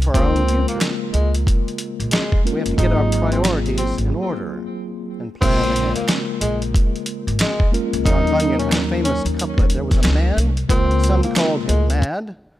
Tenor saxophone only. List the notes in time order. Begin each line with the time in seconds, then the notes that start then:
0.15 C4
0.69 A#3
1.13 G#3
2.12 G#3
2.79 D#4
3.32 C4
3.78 C4
5.41 C4
5.95 A#3
6.41 G#3
7.41 G#3
8.05 D#4
8.59 C#4
9.05 C#4
10.70 C4
11.24 A#3
11.68 G#3